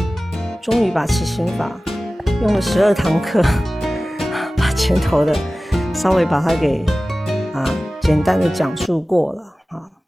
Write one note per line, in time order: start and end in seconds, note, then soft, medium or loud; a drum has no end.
0.00 0.45 F2 loud
0.00 0.17 A4 medium
0.17 0.71 A#4 medium
0.32 0.53 A3 medium
0.32 0.54 C4 medium
0.32 0.54 D#4 medium
0.32 0.54 F4 medium
0.32 ride soft
0.71 0.85 C2 medium
0.71 0.92 A3 medium
0.71 0.92 C4 medium
0.71 0.92 D#4 medium
0.71 0.93 F4 medium
0.71 1.09 A4 medium
0.71 snare medium
0.71 ride soft
1.09 1.60 A#1 loud
1.09 1.89 G#4 medium
1.09 kick medium
1.09 ride medium
1.47 1.69 G#3 medium
1.47 1.69 A#3 medium
1.47 1.69 C#4 medium
1.47 1.69 F4 medium
1.47 ride soft
1.86 2.00 F2 medium
1.86 2.08 G#3 medium
1.86 2.09 A#3 soft
1.86 2.09 C#4 soft
1.86 2.28 F4 medium
1.86 2.09 F4 medium
1.86 snare medium
1.86 ride soft
2.25 2.78 A#1 medium
2.25 3.39 C#4 loud
2.25 2.48 G#4 medium
2.25 kick medium
2.25 ride soft
2.48 2.67 A#4 medium
2.65 2.87 G#3 medium
2.65 2.87 A#3 soft
2.65 2.88 C#4 medium
2.65 2.88 F4 medium
2.65 3.07 C5 medium
2.65 ride soft
3.04 3.19 F2 medium
3.04 3.26 G#3 medium
3.04 3.26 A#3 soft
3.04 3.27 C#4 medium
3.04 3.27 F4 soft
3.04 3.43 A#4 medium
3.04 snare medium
3.04 ride soft
3.43 3.93 A#1 medium
3.43 4.22 D#4 loud
3.43 3.65 G#4 loud
3.43 kick medium
3.43 ride soft
3.65 3.83 F#4 medium
3.81 4.02 F#3 medium
3.81 4.02 A#3 soft
3.81 4.03 C#4 medium
3.81 4.03 D#4 medium
3.81 4.18 D#4 medium
3.81 ride soft
4.19 4.34 A#1 medium
4.19 4.40 F#3 medium
4.19 4.40 A#3 soft
4.19 4.41 C#4 soft
4.19 4.41 D#4 medium
4.19 4.60 D#4 medium
4.19 4.55 F#4 loud
4.19 snare medium
4.19 ride soft
4.57 5.07 C2 loud
4.57 5.37 E4 loud
4.57 4.78 G4 loud
4.57 kick medium
4.57 ride soft
4.78 4.96 A4 medium
4.95 5.16 G3 medium
4.95 5.16 A#3 medium
4.95 5.16 C4 medium
4.95 5.17 E4 medium
4.95 5.27 A#4 medium
4.95 ride soft
5.28 5.34 A4 medium
5.33 5.48 E2 medium
5.33 5.54 G3 medium
5.33 5.54 A#3 soft
5.33 5.54 C4 soft
5.33 5.73 D4 medium
5.33 5.55 E4 medium
5.33 5.74 G4 medium
5.33 snare medium
5.33 ride soft
5.72 5.96 F2 medium
5.72 6.03 F3 medium
5.72 6.03 A#3 medium
5.72 6.04 C4 medium
5.72 6.11 D#4 loud
5.72 6.04 D#4 medium
5.72 5.92 F4 loud
5.72 kick medium
5.72 ride soft
5.94 6.11 D#4 medium
6.10 6.35 F2 medium
6.10 6.31 F3 medium
6.10 6.31 A3 soft
6.10 6.31 C4 soft
6.10 6.50 C4 medium
6.10 6.31 D#4 medium
6.10 6.65 F4 medium
6.10 ride soft
6.48 6.67 C2 medium
6.48 6.69 F3 medium
6.48 6.70 A3 soft
6.48 6.70 C4 soft
6.48 6.70 D#4 medium
6.48 6.89 A4 medium
6.48 snare medium
6.48 ride soft
6.70 6.86 A1 medium
6.86 7.38 G#2 medium
6.86 7.99 D#4 loud
6.86 7.07 C5 loud
6.86 kick medium
6.86 ride soft
7.10 7.28 C#5 medium
7.26 7.47 F#3 medium
7.26 7.47 G#3 soft
7.26 7.48 C4 medium
7.26 7.48 D#4 medium
7.26 7.66 D#5 medium
7.26 ride soft
7.65 7.79 D#2 medium
7.65 7.86 F#3 soft
7.65 7.86 G#3 soft
7.65 7.86 C4 soft
7.65 7.87 D#4 medium
7.65 8.06 C5 medium
7.65 snare medium
7.65 ride soft
8.03 8.54 F#2 medium
8.03 8.86 C#4 loud
8.03 8.27 A#4 loud
8.03 kick medium
8.03 ride medium
8.27 8.44 G#4 medium
8.41 8.62 F#3 medium
8.41 8.63 A#3 medium
8.41 8.63 C#4 medium
8.41 8.63 D#4 medium
8.41 ride soft
8.45 8.81 F#4 medium
8.80 8.86 F#2 medium
8.80 8.86 F#3 medium
8.80 8.86 A#3 medium
8.80 8.86 C#4 soft
8.80 8.86 F#4 medium
8.80 snare medium
8.80 ride soft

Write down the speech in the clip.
终于把骑行法用了十二堂课，把前头的稍微把它给啊简单的讲述过了啊，